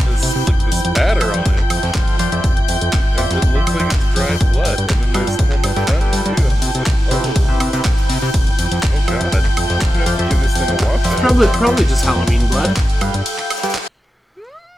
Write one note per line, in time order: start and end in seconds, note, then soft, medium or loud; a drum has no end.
0.00 0.47 E4 medium
0.00 1.08 C5 medium
0.00 6.36 G5 medium
0.00 1.16 B5 loud
0.00 6.36 G6 medium
0.11 closed hi-hat soft
0.22 0.31 C3 loud
0.22 open hi-hat medium
0.22 open hi-hat loud
0.36 0.43 C3 loud
0.47 0.64 F1 loud
0.47 6.37 F4 medium
0.47 kick loud
0.47 closed hi-hat medium
0.60 closed hi-hat soft
0.72 0.80 F2 medium
0.72 closed hi-hat medium
0.72 open hi-hat loud
0.85 0.92 F2 medium
0.85 closed hi-hat medium
0.96 1.05 F1 medium
0.96 kick loud
0.96 snare loud
0.96 clap loud
0.96 closed hi-hat medium
1.09 5.19 E5 medium
1.09 closed hi-hat soft
1.21 1.30 F2 loud
1.21 1.35 F3 loud
1.21 1.35 F4 medium
1.21 1.35 A4 medium
1.21 1.35 C5 medium
1.21 1.35 E5 loud
1.21 closed hi-hat medium
1.21 open hi-hat loud
1.21 high woodblock medium
1.25 3.08 A5 medium
1.34 1.42 F2 medium
1.34 closed hi-hat medium
1.46 1.62 F1 loud
1.46 kick loud
1.46 closed hi-hat medium
1.58 clap soft
1.70 1.79 F2 medium
1.70 snare soft
1.70 closed hi-hat medium
1.70 open hi-hat loud
1.70 high woodblock medium
1.83 1.91 F2 loud
1.83 snare soft
1.83 closed hi-hat soft
1.94 2.03 F1 medium
1.94 2.17 F3 medium
1.94 2.17 F4 medium
1.94 2.17 A4 medium
1.94 2.17 C5 medium
1.94 2.17 F5 loud
1.94 kick loud
1.94 snare loud
1.94 clap loud
1.94 closed hi-hat medium
1.94 closed hi-hat loud
2.08 closed hi-hat soft
2.19 2.28 F2 loud
2.19 2.30 F3 medium
2.19 2.30 F4 medium
2.19 2.30 C5 medium
2.19 2.30 D5 medium
2.19 2.30 F5 loud
2.19 closed hi-hat medium
2.19 open hi-hat loud
2.32 2.40 F2 loud
2.32 2.53 F3 medium
2.32 2.53 F4 medium
2.32 2.53 C5 medium
2.32 2.53 D5 medium
2.32 2.53 E5 medium
2.32 closed hi-hat soft
2.44 2.61 F1 loud
2.44 kick loud
2.44 closed hi-hat medium
2.57 closed hi-hat soft
2.68 2.77 F2 medium
2.68 closed hi-hat medium
2.68 open hi-hat loud
2.75 4.41 C6 medium
2.81 2.89 F2 medium
2.81 closed hi-hat medium
2.93 3.02 F1 medium
2.93 kick loud
2.93 snare loud
2.93 clap loud
2.93 closed hi-hat medium
3.18 3.26 F2 loud
3.18 3.31 F3 medium
3.18 3.31 F4 medium
3.18 3.31 C5 medium
3.18 3.31 D5 medium
3.18 3.31 E5 medium
3.18 closed hi-hat medium
3.18 open hi-hat loud
3.30 3.38 F2 medium
3.30 snare soft
3.30 closed hi-hat medium
3.42 3.59 F1 loud
3.42 kick loud
3.42 closed hi-hat loud
3.42 closed hi-hat medium
3.55 3.65 F3 medium
3.55 3.65 F4 medium
3.55 3.65 C5 medium
3.55 3.65 D5 medium
3.55 3.65 E5 loud
3.67 3.75 F2 medium
3.67 3.78 F3 medium
3.67 3.78 F4 medium
3.67 3.78 C5 medium
3.67 3.78 D5 medium
3.67 3.78 E5 loud
3.67 closed hi-hat medium
3.67 open hi-hat loud
3.67 high woodblock medium
3.79 3.88 F2 loud
3.79 3.92 F3 medium
3.79 3.92 F4 medium
3.79 3.92 C5 medium
3.79 3.92 D5 medium
3.79 3.92 E5 medium
3.79 closed hi-hat soft
3.91 4.00 F1 medium
3.91 kick loud
3.91 snare loud
3.91 clap loud
3.91 closed hi-hat loud
3.91 closed hi-hat medium
4.04 closed hi-hat soft
4.16 4.25 F2 loud
4.16 open hi-hat loud
4.16 open hi-hat medium
4.29 4.37 F2 loud
4.41 4.57 G1 loud
4.41 kick loud
4.41 closed hi-hat medium
4.54 closed hi-hat soft
4.65 4.74 G2 medium
4.65 closed hi-hat medium
4.65 open hi-hat loud
4.73 7.16 A5 medium
4.78 4.86 G2 medium
4.78 closed hi-hat medium
4.82 6.37 B4 medium
4.89 4.98 G1 medium
4.89 kick loud
4.89 snare loud
4.89 clap loud
4.89 closed hi-hat medium
5.03 closed hi-hat soft
5.14 5.23 G2 loud
5.14 5.28 G3 loud
5.14 5.28 G4 medium
5.14 5.28 A4 medium
5.14 5.28 B4 medium
5.14 5.28 F5 loud
5.14 closed hi-hat medium
5.14 open hi-hat loud
5.14 high woodblock medium
5.27 5.35 G2 medium
5.27 closed hi-hat medium
5.39 5.48 G1 medium
5.39 kick loud
5.39 closed hi-hat medium
5.52 clap soft
5.63 5.72 G2 loud
5.63 snare soft
5.63 closed hi-hat medium
5.63 open hi-hat loud
5.63 high woodblock medium
5.76 5.84 G2 medium
5.76 5.89 G3 loud
5.76 5.89 G4 medium
5.76 5.89 A4 medium
5.76 5.89 B4 medium
5.76 5.89 G5 loud
5.76 snare soft
5.76 closed hi-hat soft
5.88 5.97 G1 medium
5.88 kick loud
5.88 snare loud
5.88 clap loud
5.88 closed hi-hat medium
5.88 closed hi-hat loud
6.01 6.36 G3 medium
6.01 6.36 G4 medium
6.01 6.36 A4 medium
6.01 6.36 B4 medium
6.01 6.36 G5 loud
6.01 closed hi-hat soft
6.13 6.21 G2 medium
6.13 closed hi-hat medium
6.13 open hi-hat loud
6.26 6.33 G2 medium
6.26 closed hi-hat soft
6.37 6.54 C2 loud
6.37 8.34 E4 medium
6.37 13.88 G5 medium
6.37 13.88 G6 medium
6.37 kick loud
6.37 closed hi-hat medium
6.37 closed hi-hat loud
6.37 ride medium
6.50 closed hi-hat soft
6.59 6.71 C3 medium
6.59 9.03 C5 medium
6.59 closed hi-hat medium
6.59 open hi-hat loud
6.75 6.83 C3 medium
6.75 closed hi-hat medium
6.86 6.95 C2 medium
6.86 kick loud
6.86 snare loud
6.86 clap loud
6.86 closed hi-hat medium
6.86 ride medium
7.11 7.20 C3 loud
7.11 7.25 C4 medium
7.11 7.25 G4 medium
7.11 7.25 B4 medium
7.11 7.25 C5 medium
7.11 7.25 E5 medium
7.11 closed hi-hat medium
7.11 open hi-hat loud
7.24 7.32 C3 medium
7.24 9.03 B5 medium
7.24 snare soft
7.24 closed hi-hat medium
7.36 7.52 C2 loud
7.36 kick loud
7.36 closed hi-hat medium
7.36 ride medium
7.49 7.59 C4 medium
7.49 7.59 G4 medium
7.49 7.59 B4 medium
7.49 7.59 C5 medium
7.49 7.59 E5 loud
7.60 7.69 C3 medium
7.60 7.71 C4 medium
7.60 7.71 G4 medium
7.60 7.71 B4 medium
7.60 7.71 C5 medium
7.60 7.71 E5 loud
7.60 closed hi-hat medium
7.60 open hi-hat loud
7.60 high woodblock medium
7.73 7.81 C3 loud
7.73 7.86 C4 medium
7.73 7.86 G4 medium
7.73 7.86 B4 medium
7.73 7.86 C5 medium
7.73 7.86 E5 medium
7.73 closed hi-hat soft
7.85 7.93 C2 medium
7.85 kick loud
7.85 snare loud
7.85 clap loud
7.85 closed hi-hat medium
7.85 ride medium
7.98 closed hi-hat soft
8.09 8.18 C3 loud
8.09 open hi-hat loud
8.09 open hi-hat medium
8.22 8.30 C3 loud
8.34 8.51 F1 loud
8.34 13.06 F4 medium
8.34 kick loud
8.34 closed hi-hat medium
8.34 ride medium
8.47 closed hi-hat soft
8.57 8.67 F2 medium
8.57 12.27 E5 medium
8.57 closed hi-hat medium
8.57 open hi-hat loud
8.66 10.95 A5 medium
8.71 8.79 F2 medium
8.71 closed hi-hat medium
8.83 8.92 F1 medium
8.83 kick loud
8.83 snare loud
8.83 clap loud
8.83 closed hi-hat loud
8.83 closed hi-hat medium
8.83 ride medium
8.96 closed hi-hat soft
9.08 9.16 F2 loud
9.08 9.22 F3 loud
9.08 9.22 F4 medium
9.08 9.22 A4 medium
9.08 9.22 C5 medium
9.08 9.22 E5 loud
9.08 closed hi-hat medium
9.08 open hi-hat loud
9.08 high woodblock medium
9.21 9.29 F2 medium
9.21 closed hi-hat medium
9.32 9.49 F1 loud
9.32 kick loud
9.32 closed hi-hat medium
9.32 closed hi-hat loud
9.32 ride medium
9.45 clap soft
9.57 9.66 F2 medium
9.57 snare soft
9.57 closed hi-hat medium
9.57 open hi-hat loud
9.57 high woodblock medium
9.69 9.78 F2 loud
9.69 snare soft
9.69 closed hi-hat soft
9.81 9.90 F1 medium
9.81 10.03 F3 medium
9.81 10.03 F4 medium
9.81 10.03 A4 medium
9.81 10.03 C5 medium
9.81 10.03 F5 loud
9.81 kick loud
9.81 snare loud
9.81 clap loud
9.81 closed hi-hat medium
9.81 ride medium
9.95 closed hi-hat soft
10.06 10.15 F2 loud
10.06 10.17 F3 medium
10.06 10.17 F4 medium
10.06 10.17 C5 medium
10.06 10.17 D5 medium
10.06 10.17 F5 loud
10.06 closed hi-hat medium
10.06 open hi-hat loud
10.19 10.27 F2 loud
10.19 10.40 F3 medium
10.19 10.40 F4 medium
10.19 10.40 C5 medium
10.19 10.40 D5 medium
10.19 10.40 E5 medium
10.19 closed hi-hat soft
10.31 10.48 F1 loud
10.31 kick loud
10.31 closed hi-hat medium
10.31 ride medium
10.44 closed hi-hat soft
10.55 10.64 F2 medium
10.55 closed hi-hat medium
10.55 open hi-hat loud
10.68 10.76 F2 medium
10.68 closed hi-hat medium
10.80 10.89 F1 medium
10.80 kick loud
10.80 snare loud
10.80 clap loud
10.80 closed hi-hat medium
10.80 ride medium
11.04 11.13 F2 loud
11.04 11.18 F3 medium
11.04 11.18 F4 medium
11.04 11.18 C5 medium
11.04 11.18 D5 medium
11.04 11.18 E5 medium
11.04 12.28 C6 medium
11.04 snare loud
11.04 closed hi-hat medium
11.04 open hi-hat loud
11.17 11.25 F2 medium
11.17 closed hi-hat medium
11.29 11.46 F1 loud
11.29 kick loud
11.29 closed hi-hat medium
11.29 ride medium
11.42 11.52 F3 medium
11.42 11.52 F4 medium
11.42 11.52 C5 medium
11.42 11.52 D5 medium
11.42 11.52 E5 loud
11.42 snare loud
11.42 closed hi-hat medium
11.54 11.62 F2 medium
11.54 11.65 F3 medium
11.54 11.65 F4 medium
11.54 11.65 C5 medium
11.54 11.65 D5 medium
11.54 11.65 E5 loud
11.54 open hi-hat loud
11.54 high woodblock medium
11.67 11.74 F2 loud
11.67 11.79 F3 medium
11.67 11.79 F4 medium
11.67 11.79 C5 medium
11.67 11.79 D5 medium
11.67 11.79 E5 medium
11.67 closed hi-hat soft
11.67 closed hi-hat medium
11.78 11.87 F1 medium
11.78 kick loud
11.78 snare loud
11.78 clap loud
11.78 closed hi-hat medium
11.78 ride medium
12.02 12.11 F2 loud
12.02 closed hi-hat medium
12.02 open hi-hat loud
12.16 12.24 F2 loud
12.27 12.44 G1 loud
12.27 13.88 A4 medium
12.27 kick loud
12.27 closed hi-hat medium
12.27 ride medium
12.40 closed hi-hat soft
12.52 12.61 G2 medium
12.52 closed hi-hat medium
12.52 open hi-hat loud
12.65 12.73 G2 medium
12.65 closed hi-hat medium
12.76 12.85 G1 medium
12.76 kick loud
12.76 snare loud
12.76 clap loud
12.76 closed hi-hat medium
12.76 ride medium
12.90 closed hi-hat soft
12.96 13.88 F5 medium
13.01 13.10 G2 loud
13.01 13.15 G3 loud
13.01 13.15 G4 medium
13.01 13.15 A4 medium
13.01 13.15 B4 medium
13.01 13.15 F5 loud
13.01 closed hi-hat medium
13.01 open hi-hat loud
13.01 high woodblock medium
13.14 13.22 G2 medium
13.14 13.88 B5 loud
13.14 closed hi-hat medium
13.26 closed hi-hat medium
13.26 closed hi-hat loud
13.26 ride medium
13.38 clap soft
13.38 closed hi-hat soft
13.50 snare medium
13.50 closed hi-hat medium
13.50 open hi-hat loud
13.50 high woodblock medium
13.57 snare loud
13.57 closed hi-hat medium
13.63 13.76 G3 loud
13.63 13.76 G4 medium
13.63 13.76 A4 medium
13.63 13.76 B4 medium
13.63 13.76 G5 loud
13.63 snare medium
13.63 closed hi-hat soft
13.63 closed hi-hat medium
13.69 snare medium
13.69 closed hi-hat medium
13.75 snare loud
13.75 clap loud
13.75 closed hi-hat medium
13.75 ride medium